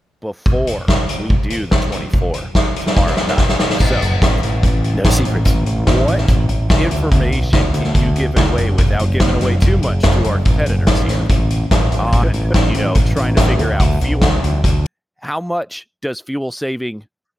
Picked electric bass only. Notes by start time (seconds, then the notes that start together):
3.80 A1
4.01 F#1
4.22 A1
4.44 A1
4.63 A1
5.05 A1
5.25 A1
5.46 A1
5.66 A1
5.87 A1
6.07 A1
6.28 A1
6.48 A1
6.70 C#2
6.91 D2
7.12 D2
7.30 B1
7.54 D2
7.73 D2
7.94 D2
8.36 D2
8.57 F#1
8.78 F#1
9.00 F#1
9.20 F#1
9.40 F#1
9.62 F#1
9.82 F#1
10.04 F#1
10.25 F#1
10.46 A1
10.66 F#1
10.88 A1
11.07 A1
11.29 A1
11.71 A1
11.91 A1
12.13 A1
12.33 A1
12.54 A1
12.73 A1
12.95 A1
13.16 A1
13.37 A1
13.59 D2
13.80 D2
14.01 B1
14.22 D2
14.43 D2
14.64 D2